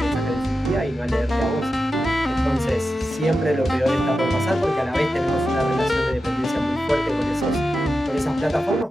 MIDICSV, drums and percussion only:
0, 0, Header, 1, 2, 480
1, 0, Start_track
1, 0, Key_signature, -1, "major"
1, 0, Tempo, 322581
1, 177, Time_signature, 4, 2, 24, 8
1, 13130, End_track
2, 0, Start_track
2, 0, Title_t, "Drums"
2, 3, Note_on_c, 9, 51, 45
2, 10, Note_on_c, 9, 38, 43
2, 152, Note_off_c, 9, 51, 0
2, 159, Note_off_c, 9, 38, 0
2, 172, Note_on_c, 9, 51, 54
2, 175, Note_on_c, 9, 36, 19
2, 321, Note_off_c, 9, 51, 0
2, 323, Note_off_c, 9, 36, 0
2, 659, Note_on_c, 9, 36, 22
2, 662, Note_on_c, 9, 44, 50
2, 662, Note_on_c, 9, 51, 63
2, 808, Note_off_c, 9, 36, 0
2, 811, Note_off_c, 9, 44, 0
2, 811, Note_off_c, 9, 51, 0
2, 967, Note_on_c, 9, 51, 63
2, 1116, Note_off_c, 9, 51, 0
2, 1139, Note_on_c, 9, 36, 20
2, 1288, Note_off_c, 9, 36, 0
2, 1612, Note_on_c, 9, 44, 52
2, 1612, Note_on_c, 9, 51, 58
2, 1615, Note_on_c, 9, 36, 20
2, 1761, Note_off_c, 9, 44, 0
2, 1761, Note_off_c, 9, 51, 0
2, 1764, Note_off_c, 9, 36, 0
2, 1919, Note_on_c, 9, 38, 34
2, 1922, Note_on_c, 9, 51, 45
2, 2068, Note_off_c, 9, 38, 0
2, 2071, Note_off_c, 9, 51, 0
2, 2094, Note_on_c, 9, 36, 23
2, 2103, Note_on_c, 9, 51, 55
2, 2243, Note_off_c, 9, 36, 0
2, 2252, Note_off_c, 9, 51, 0
2, 2569, Note_on_c, 9, 36, 21
2, 2573, Note_on_c, 9, 44, 54
2, 2573, Note_on_c, 9, 51, 61
2, 2718, Note_off_c, 9, 36, 0
2, 2722, Note_off_c, 9, 44, 0
2, 2722, Note_off_c, 9, 51, 0
2, 2858, Note_on_c, 9, 51, 44
2, 3007, Note_off_c, 9, 51, 0
2, 3040, Note_on_c, 9, 51, 60
2, 3043, Note_on_c, 9, 36, 19
2, 3189, Note_off_c, 9, 51, 0
2, 3191, Note_off_c, 9, 36, 0
2, 3525, Note_on_c, 9, 36, 18
2, 3530, Note_on_c, 9, 44, 50
2, 3530, Note_on_c, 9, 51, 57
2, 3674, Note_off_c, 9, 36, 0
2, 3679, Note_off_c, 9, 44, 0
2, 3679, Note_off_c, 9, 51, 0
2, 3811, Note_on_c, 9, 51, 47
2, 3960, Note_off_c, 9, 51, 0
2, 3998, Note_on_c, 9, 51, 59
2, 4001, Note_on_c, 9, 36, 17
2, 4147, Note_off_c, 9, 51, 0
2, 4150, Note_off_c, 9, 36, 0
2, 4474, Note_on_c, 9, 44, 53
2, 4474, Note_on_c, 9, 51, 63
2, 4480, Note_on_c, 9, 36, 22
2, 4622, Note_off_c, 9, 44, 0
2, 4622, Note_off_c, 9, 51, 0
2, 4626, Note_on_c, 9, 38, 28
2, 4629, Note_off_c, 9, 36, 0
2, 4775, Note_off_c, 9, 38, 0
2, 4798, Note_on_c, 9, 38, 44
2, 4947, Note_off_c, 9, 38, 0
2, 4951, Note_on_c, 9, 51, 58
2, 4963, Note_on_c, 9, 36, 25
2, 5100, Note_off_c, 9, 51, 0
2, 5111, Note_off_c, 9, 36, 0
2, 5436, Note_on_c, 9, 44, 48
2, 5436, Note_on_c, 9, 51, 63
2, 5445, Note_on_c, 9, 36, 20
2, 5585, Note_off_c, 9, 44, 0
2, 5585, Note_off_c, 9, 51, 0
2, 5594, Note_off_c, 9, 36, 0
2, 5743, Note_on_c, 9, 38, 83
2, 5746, Note_on_c, 9, 51, 68
2, 5892, Note_off_c, 9, 38, 0
2, 5895, Note_off_c, 9, 51, 0
2, 6405, Note_on_c, 9, 44, 59
2, 6405, Note_on_c, 9, 51, 66
2, 6406, Note_on_c, 9, 36, 19
2, 6554, Note_off_c, 9, 44, 0
2, 6554, Note_off_c, 9, 51, 0
2, 6555, Note_off_c, 9, 36, 0
2, 6707, Note_on_c, 9, 38, 53
2, 6856, Note_off_c, 9, 38, 0
2, 6886, Note_on_c, 9, 36, 18
2, 6892, Note_on_c, 9, 51, 57
2, 7035, Note_off_c, 9, 36, 0
2, 7040, Note_off_c, 9, 51, 0
2, 7368, Note_on_c, 9, 36, 21
2, 7372, Note_on_c, 9, 44, 53
2, 7372, Note_on_c, 9, 51, 66
2, 7516, Note_off_c, 9, 36, 0
2, 7521, Note_off_c, 9, 44, 0
2, 7521, Note_off_c, 9, 51, 0
2, 7680, Note_on_c, 9, 51, 45
2, 7829, Note_off_c, 9, 51, 0
2, 7846, Note_on_c, 9, 36, 22
2, 7860, Note_on_c, 9, 51, 59
2, 7995, Note_off_c, 9, 36, 0
2, 8009, Note_off_c, 9, 51, 0
2, 8149, Note_on_c, 9, 38, 52
2, 8298, Note_off_c, 9, 38, 0
2, 8329, Note_on_c, 9, 36, 24
2, 8335, Note_on_c, 9, 44, 51
2, 8335, Note_on_c, 9, 51, 61
2, 8478, Note_off_c, 9, 36, 0
2, 8484, Note_off_c, 9, 44, 0
2, 8484, Note_off_c, 9, 51, 0
2, 8495, Note_on_c, 9, 38, 28
2, 8636, Note_on_c, 9, 51, 45
2, 8644, Note_off_c, 9, 38, 0
2, 8651, Note_on_c, 9, 38, 40
2, 8785, Note_off_c, 9, 51, 0
2, 8800, Note_off_c, 9, 38, 0
2, 8809, Note_on_c, 9, 38, 35
2, 8810, Note_on_c, 9, 36, 20
2, 8811, Note_on_c, 9, 51, 60
2, 8957, Note_off_c, 9, 38, 0
2, 8959, Note_off_c, 9, 36, 0
2, 8960, Note_off_c, 9, 51, 0
2, 9108, Note_on_c, 9, 36, 51
2, 9257, Note_off_c, 9, 36, 0
2, 9290, Note_on_c, 9, 36, 26
2, 9291, Note_on_c, 9, 44, 58
2, 9291, Note_on_c, 9, 51, 63
2, 9439, Note_off_c, 9, 36, 0
2, 9440, Note_off_c, 9, 44, 0
2, 9440, Note_off_c, 9, 51, 0
2, 9583, Note_on_c, 9, 38, 80
2, 9586, Note_on_c, 9, 51, 64
2, 9732, Note_off_c, 9, 38, 0
2, 9735, Note_off_c, 9, 51, 0
2, 10254, Note_on_c, 9, 36, 20
2, 10254, Note_on_c, 9, 44, 47
2, 10254, Note_on_c, 9, 51, 64
2, 10402, Note_off_c, 9, 36, 0
2, 10403, Note_off_c, 9, 44, 0
2, 10403, Note_off_c, 9, 51, 0
2, 10554, Note_on_c, 9, 51, 41
2, 10703, Note_off_c, 9, 51, 0
2, 10734, Note_on_c, 9, 36, 20
2, 10736, Note_on_c, 9, 51, 57
2, 10882, Note_off_c, 9, 36, 0
2, 10885, Note_off_c, 9, 51, 0
2, 11038, Note_on_c, 9, 38, 43
2, 11187, Note_off_c, 9, 38, 0
2, 11212, Note_on_c, 9, 36, 22
2, 11218, Note_on_c, 9, 44, 57
2, 11218, Note_on_c, 9, 51, 62
2, 11361, Note_off_c, 9, 36, 0
2, 11366, Note_off_c, 9, 44, 0
2, 11366, Note_off_c, 9, 51, 0
2, 11512, Note_on_c, 9, 51, 46
2, 11661, Note_off_c, 9, 51, 0
2, 11689, Note_on_c, 9, 36, 22
2, 11696, Note_on_c, 9, 51, 53
2, 11838, Note_off_c, 9, 36, 0
2, 11845, Note_off_c, 9, 51, 0
2, 11987, Note_on_c, 9, 51, 47
2, 12136, Note_off_c, 9, 51, 0
2, 12163, Note_on_c, 9, 44, 53
2, 12163, Note_on_c, 9, 51, 60
2, 12167, Note_on_c, 9, 36, 20
2, 12312, Note_off_c, 9, 44, 0
2, 12312, Note_off_c, 9, 51, 0
2, 12316, Note_off_c, 9, 36, 0
2, 12459, Note_on_c, 9, 38, 33
2, 12462, Note_on_c, 9, 51, 44
2, 12608, Note_off_c, 9, 38, 0
2, 12611, Note_off_c, 9, 51, 0
2, 12645, Note_on_c, 9, 36, 19
2, 12645, Note_on_c, 9, 51, 61
2, 12794, Note_off_c, 9, 36, 0
2, 12794, Note_off_c, 9, 51, 0
2, 13130, End_track
0, 0, End_of_file